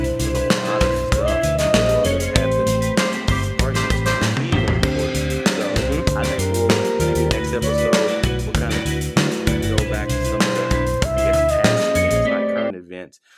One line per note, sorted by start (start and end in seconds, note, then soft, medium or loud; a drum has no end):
0.00 0.10 C2 loud
0.00 1.70 B2 medium
0.00 1.71 D4 medium
0.00 1.71 E4 medium
0.00 1.14 C5 medium
0.00 1.71 C5 medium
0.04 closed hi-hat soft
0.19 0.41 C2 loud
0.19 0.30 D4 medium
0.19 0.31 E4 medium
0.19 0.31 C5 medium
0.19 closed hi-hat medium
0.34 0.46 D4 medium
0.34 0.46 E4 medium
0.34 0.46 B4 medium
0.34 closed hi-hat soft
0.50 snare loud
0.50 high conga medium
0.65 0.79 D4 medium
0.65 0.80 E4 medium
0.65 0.80 C5 medium
0.65 closed hi-hat soft
0.81 1.03 B1 medium
0.81 0.92 D4 medium
0.81 0.93 E4 medium
0.81 0.93 B4 medium
0.81 kick medium
0.81 snare soft
0.81 closed hi-hat medium
0.81 muted conga medium
0.96 muted clean electric guitar stroke soft
0.96 closed hi-hat soft
1.12 1.34 C2 medium
1.12 1.60 E5 loud
1.12 muted clean electric guitar stroke soft
1.12 kick medium
1.12 closed hi-hat medium
1.12 muted conga soft
1.26 1.41 D4 medium
1.26 1.42 E4 medium
1.26 1.41 C5 medium
1.26 closed hi-hat medium
1.42 1.65 D2 medium
1.42 1.54 D4 medium
1.42 1.54 E4 medium
1.42 1.55 B4 medium
1.42 closed hi-hat medium
1.58 2.07 D#5 loud
1.58 muted clean electric guitar stroke soft
1.58 snare soft
1.58 closed hi-hat medium
1.73 1.96 A#1 medium
1.73 2.35 A#3 medium
1.73 2.36 C#4 medium
1.73 2.36 G#4 medium
1.73 1.81 A#4 medium
1.73 muted clean electric guitar stroke soft
1.73 snare loud
1.73 high conga medium
1.81 2.36 C5 medium
1.89 muted clean electric guitar stroke soft
1.89 closed hi-hat medium
2.04 2.27 F1 medium
2.04 2.19 C#4 medium
2.04 2.19 G#4 medium
2.04 2.19 C#5 medium
2.04 2.18 C#5 medium
2.04 closed hi-hat medium
2.04 high conga medium
2.19 2.32 C#4 medium
2.19 2.31 G#4 medium
2.19 3.40 C5 loud
2.19 2.31 C#5 medium
2.19 closed hi-hat medium
2.35 2.58 A1 loud
2.35 4.79 A3 medium
2.35 2.50 C4 medium
2.35 4.79 C4 medium
2.35 2.50 G4 loud
2.35 4.79 G4 medium
2.35 2.50 B4 loud
2.35 4.80 C5 medium
2.35 kick loud
2.35 closed hi-hat medium
2.35 muted conga soft
2.52 closed hi-hat medium
2.66 2.88 A1 loud
2.66 2.78 C4 medium
2.66 2.78 G4 medium
2.66 2.78 C5 medium
2.66 closed hi-hat medium
2.81 2.94 C4 medium
2.81 2.93 G4 medium
2.81 2.93 B4 medium
2.81 closed hi-hat medium
2.97 3.11 E4 medium
2.97 3.11 G4 medium
2.97 3.11 C5 medium
2.97 muted clean electric guitar stroke soft
2.97 snare loud
2.97 high conga medium
3.12 3.26 C4 medium
3.12 3.27 G4 medium
3.12 3.27 C5 medium
3.12 closed hi-hat soft
3.28 3.50 G1 medium
3.28 3.39 C4 medium
3.28 3.42 E4 medium
3.28 3.40 G4 medium
3.28 3.42 G4 medium
3.28 3.40 B4 medium
3.28 3.42 C5 medium
3.28 kick medium
3.28 open hi-hat medium
3.28 muted conga medium
3.43 muted clean electric guitar stroke soft
3.43 closed hi-hat soft
3.59 3.81 A1 medium
3.59 muted clean electric guitar stroke soft
3.59 kick medium
3.59 closed hi-hat medium
3.59 muted conga soft
3.74 3.88 C4 medium
3.74 3.88 E4 medium
3.74 3.89 G4 medium
3.74 3.88 G4 medium
3.74 3.89 C5 medium
3.74 3.88 C5 medium
3.74 snare soft
3.74 closed hi-hat medium
3.90 4.12 A1 medium
3.90 4.01 C4 medium
3.90 4.02 G4 medium
3.90 4.02 B4 medium
3.90 kick medium
3.90 closed hi-hat medium
4.05 4.25 E4 medium
4.05 4.25 G4 loud
4.05 4.26 C5 loud
4.05 muted clean electric guitar stroke soft
4.05 snare soft
4.05 closed hi-hat medium
4.20 4.32 A2 medium
4.20 muted clean electric guitar stroke soft
4.20 snare medium
4.20 high conga medium
4.37 muted clean electric guitar stroke soft
4.37 high tom medium
4.52 4.63 A1 medium
4.52 4.66 C4 medium
4.52 4.67 G4 medium
4.52 4.66 C5 medium
4.52 mid tom medium
4.52 high conga medium
4.67 4.79 A1 loud
4.67 4.79 C4 medium
4.67 4.79 G4 medium
4.67 4.79 C5 medium
4.67 floor tom medium
4.82 5.05 D2 loud
4.82 6.64 C4 medium
4.82 6.65 D4 medium
4.82 4.97 D4 medium
4.82 6.65 G4 medium
4.82 4.98 G4 medium
4.82 6.66 C5 medium
4.82 4.98 C5 medium
4.82 kick loud
4.82 crash medium
4.82 muted conga soft
4.99 closed hi-hat medium
5.14 5.36 D2 loud
5.14 5.25 D4 medium
5.14 5.25 G4 medium
5.14 5.26 D5 medium
5.14 closed hi-hat medium
5.29 5.41 D4 medium
5.29 5.41 G4 medium
5.29 5.40 C5 medium
5.29 closed hi-hat medium
5.46 snare loud
5.46 high conga soft
5.60 5.74 D4 medium
5.60 5.75 G4 medium
5.60 5.75 D5 medium
5.60 closed hi-hat soft
5.76 5.98 C2 medium
5.76 5.87 D4 medium
5.76 5.87 G4 medium
5.76 5.88 C5 medium
5.76 6.41 C5 medium
5.76 kick medium
5.76 snare soft
5.76 closed hi-hat medium
5.76 muted conga soft
5.91 muted clean electric guitar stroke soft
5.91 closed hi-hat soft
6.07 6.29 D2 medium
6.07 muted clean electric guitar stroke soft
6.07 kick medium
6.07 closed hi-hat medium
6.07 muted conga soft
6.22 6.36 D4 medium
6.22 6.37 G4 medium
6.22 6.37 D5 medium
6.22 snare soft
6.22 closed hi-hat medium
6.37 6.69 F#2 medium
6.37 6.49 D4 medium
6.37 6.49 G4 medium
6.37 7.32 A#4 medium
6.37 6.50 C5 medium
6.37 closed hi-hat medium
6.53 muted clean electric guitar stroke soft
6.53 closed hi-hat medium
6.68 6.80 G#2 medium
6.68 7.30 A#3 medium
6.68 7.31 F4 medium
6.68 7.31 G4 medium
6.68 7.31 C5 medium
6.68 muted clean electric guitar stroke soft
6.68 snare loud
6.68 high conga medium
6.84 muted clean electric guitar stroke soft
6.84 closed hi-hat medium
6.99 7.11 D#2 medium
6.99 7.14 F4 medium
6.99 7.14 G4 medium
6.99 7.14 D5 medium
6.99 closed hi-hat medium
6.99 high conga medium
7.15 7.31 D#2 loud
7.15 7.27 F4 medium
7.15 7.27 G4 medium
7.15 7.26 D5 medium
7.15 closed hi-hat medium
7.30 7.53 D2 loud
7.30 9.12 A3 medium
7.30 9.13 E4 medium
7.30 7.45 E4 medium
7.30 9.13 F#4 medium
7.30 7.45 F#4 medium
7.30 9.13 B4 medium
7.30 7.60 B4 medium
7.30 7.46 B4 loud
7.30 kick loud
7.30 closed hi-hat medium
7.47 closed hi-hat soft
7.61 7.84 D2 loud
7.61 7.73 E4 medium
7.61 7.73 F#4 medium
7.61 7.73 D5 medium
7.61 8.20 D5 loud
7.61 closed hi-hat medium
7.77 7.89 E4 medium
7.77 7.89 F#4 medium
7.77 7.88 B4 medium
7.77 closed hi-hat medium
7.93 snare loud
7.93 high conga medium
8.08 8.22 E4 medium
8.08 8.23 F#4 medium
8.08 8.22 D5 medium
8.08 closed hi-hat soft
8.23 8.45 B1 medium
8.23 8.35 E4 medium
8.23 8.35 F#4 medium
8.23 8.35 B4 medium
8.23 kick medium
8.23 closed hi-hat medium
8.23 muted conga soft
8.39 muted clean electric guitar stroke soft
8.39 closed hi-hat soft
8.54 8.76 D2 medium
8.54 muted clean electric guitar stroke soft
8.54 kick medium
8.54 closed hi-hat medium
8.54 muted conga soft
8.69 8.84 E4 medium
8.69 8.84 F#4 medium
8.69 8.84 D5 medium
8.69 snare soft
8.69 closed hi-hat medium
8.85 9.07 D2 medium
8.85 8.96 E4 medium
8.85 8.97 F#4 medium
8.85 8.97 B4 medium
8.85 closed hi-hat medium
9.00 muted clean electric guitar stroke soft
9.00 closed hi-hat medium
9.16 9.27 D3 medium
9.16 9.78 A3 medium
9.16 9.77 E4 medium
9.16 9.79 F#4 medium
9.16 9.79 B4 medium
9.16 muted clean electric guitar stroke soft
9.16 snare loud
9.16 high conga medium
9.31 muted clean electric guitar stroke soft
9.31 closed hi-hat medium
9.46 9.58 D2 medium
9.46 9.61 E4 medium
9.46 9.61 F#4 medium
9.46 9.61 D5 medium
9.46 kick medium
9.46 closed hi-hat medium
9.46 high conga medium
9.62 9.74 G1 medium
9.62 9.75 E4 medium
9.62 9.74 F#4 medium
9.62 9.74 D5 medium
9.62 closed hi-hat medium
9.77 10.00 C2 loud
9.77 11.60 B2 medium
9.77 9.92 D4 medium
9.77 11.60 D4 medium
9.77 9.93 E4 medium
9.77 11.61 E4 medium
9.77 9.93 B4 loud
9.77 11.61 C5 medium
9.77 11.06 C5 medium
9.77 kick loud
9.77 closed hi-hat loud
9.77 muted conga soft
9.94 closed hi-hat medium
10.08 10.31 C2 loud
10.08 10.20 D4 medium
10.08 10.21 E4 medium
10.08 10.21 C5 medium
10.08 closed hi-hat medium
10.24 10.37 D4 medium
10.24 10.36 E4 medium
10.24 10.36 B4 medium
10.24 closed hi-hat soft
10.40 muted clean electric guitar stroke soft
10.40 snare loud
10.40 high conga medium
10.55 10.69 D4 medium
10.55 10.70 E4 medium
10.55 10.70 C5 medium
10.55 closed hi-hat soft
10.71 10.93 B1 loud
10.71 10.82 D4 medium
10.71 10.83 E4 medium
10.71 10.83 B4 medium
10.71 kick medium
10.71 closed hi-hat medium
10.71 muted conga medium
10.86 muted clean electric guitar stroke soft
10.86 closed hi-hat soft
11.01 11.33 C2 medium
11.01 11.52 E5 loud
11.01 muted clean electric guitar stroke soft
11.01 kick loud
11.01 closed hi-hat medium
11.01 muted conga soft
11.17 11.31 D4 medium
11.17 11.32 E4 medium
11.17 11.32 C5 medium
11.17 closed hi-hat medium
11.32 11.55 D2 medium
11.32 11.44 D4 medium
11.32 11.44 E4 medium
11.32 11.45 B4 medium
11.32 closed hi-hat medium
11.48 12.30 D#5 loud
11.48 muted clean electric guitar stroke soft
11.48 closed hi-hat medium
11.63 11.75 A#2 loud
11.63 12.26 A#3 medium
11.63 12.26 C#4 medium
11.63 12.26 G#4 medium
11.63 12.26 C5 medium
11.63 muted clean electric guitar stroke soft
11.63 snare loud
11.63 high conga medium
11.79 muted clean electric guitar stroke soft
11.79 snare soft
11.79 closed hi-hat medium
11.94 12.06 F2 medium
11.94 12.09 C#4 medium
11.94 12.09 G#4 medium
11.94 12.08 C#5 medium
11.94 closed hi-hat medium
11.94 high conga medium
12.10 12.22 A#1 medium
12.10 12.22 C#4 medium
12.10 12.22 G#4 medium
12.10 12.21 C#5 medium
12.10 closed hi-hat medium
12.25 12.70 A3 medium
12.25 12.40 C4 medium
12.25 12.70 C4 medium
12.25 12.40 G4 medium
12.25 12.70 G4 medium
12.25 12.41 B4 medium
12.25 12.70 C5 medium
12.25 12.70 D5 loud
12.56 12.68 C4 medium
12.56 12.68 G4 medium
12.56 12.69 C5 medium